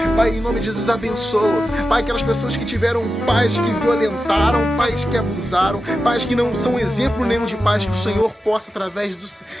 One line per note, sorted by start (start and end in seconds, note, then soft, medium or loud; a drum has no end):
0.00 0.29 E4 medium
0.04 0.56 E1 medium
0.04 0.20 G#3 medium
0.04 0.20 C4 medium
0.04 0.21 D4 medium
0.04 0.21 E4 medium
0.04 0.21 G4 medium
0.48 0.58 G#3 medium
0.48 0.58 C4 medium
0.48 0.58 D4 medium
0.48 0.59 E4 medium
0.48 0.59 G4 medium
0.59 0.99 C2 medium
0.75 0.85 G#3 medium
0.75 0.85 C4 medium
0.75 0.85 D4 medium
0.75 0.86 E4 medium
0.75 0.86 G4 medium
1.02 1.11 A#1 medium
1.02 1.39 B3 medium
1.12 1.64 A1 medium
1.39 1.54 A3 medium
1.39 1.55 B3 medium
1.39 1.55 C4 medium
1.39 1.55 E4 medium
1.39 1.66 E4 medium
1.39 1.56 G4 medium
1.66 2.18 E1 medium
1.66 2.08 D4 medium
2.12 2.46 C#4 medium
2.20 2.61 C#2 medium
2.47 2.62 G#3 medium
2.47 2.63 B3 medium
2.47 2.63 C#4 medium
2.47 2.63 D#4 medium
2.47 2.63 E4 medium
2.64 muted upright bass stroke soft
2.74 3.26 F#2 medium
3.02 3.17 G#3 medium
3.02 3.17 A#3 medium
3.02 3.17 C#4 medium
3.02 3.17 E4 medium
3.02 3.18 F#4 medium
3.20 3.44 C4 medium
3.28 3.69 G#2 medium
3.28 4.03 G#3 medium
3.28 4.03 A#3 medium
3.28 4.04 C4 medium
3.28 4.04 D#4 medium
3.28 4.04 G4 medium
3.55 3.72 F4 loud
3.71 3.82 D#2 medium
3.71 3.80 D#4 loud
3.81 4.34 D#2 medium
3.81 4.10 D4 medium
4.09 4.24 C4 medium
4.25 4.51 E4 medium
4.36 4.77 D2 medium
4.36 4.51 F3 medium
4.36 4.52 A3 medium
4.36 4.52 C4 medium
4.36 4.52 E4 medium
4.36 4.52 G4 medium
4.52 4.78 D4 loud
4.79 4.89 G#1 medium
4.79 4.85 C4 medium
4.89 5.30 G1 medium
4.89 5.31 B3 medium
5.06 5.42 F3 medium
5.06 5.43 G#3 medium
5.06 5.43 B3 medium
5.06 5.43 D4 medium
5.06 5.43 G4 medium
5.33 muted upright bass stroke soft
5.44 5.53 C2 medium
5.53 5.62 B1 medium
5.60 5.71 G1 medium
5.60 5.70 E3 medium
5.60 5.70 B3 medium
5.60 5.70 C4 medium
5.60 5.71 D4 medium
5.60 5.71 G4 medium
5.71 5.97 A1 medium
5.87 6.23 E3 medium
5.87 6.23 B3 medium
5.87 6.23 C4 medium
5.87 6.24 D4 medium
5.87 6.00 E4 medium
5.87 6.24 G4 medium
5.97 6.24 B1 medium
5.97 6.15 D4 medium
6.16 6.27 C4 medium
6.25 6.51 G1 medium
6.25 6.41 B3 medium
6.42 6.53 A3 medium
6.52 6.78 A#1 medium
6.52 6.67 F3 medium
6.52 6.68 G#3 medium
6.52 6.67 A#3 medium
6.52 6.68 C4 medium
6.52 6.68 C#4 medium
6.52 6.68 G#4 medium
6.69 6.81 G3 medium
6.78 7.05 C#2 medium
6.78 6.96 A#3 medium
6.95 7.08 G#3 medium
7.06 7.32 D#2 medium
7.06 7.21 A3 medium
7.22 7.35 G3 medium
7.32 7.59 E2 medium
7.32 7.49 A#3 medium
7.50 7.62 A3 medium
7.60 7.86 G#2 medium
7.60 7.76 G#3 medium
7.77 7.89 G3 medium
7.87 8.13 G2 medium
7.87 8.05 F#3 medium
8.04 8.22 G3 medium
8.14 8.22 F2 medium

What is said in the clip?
Pai, em nome de Jesus, abençoa. Pai, aquelas pessoas que tiveram pais que violentaram, pais que abusaram, pais que não são exemplo nenhum de pais, que o Senhor possa, através do,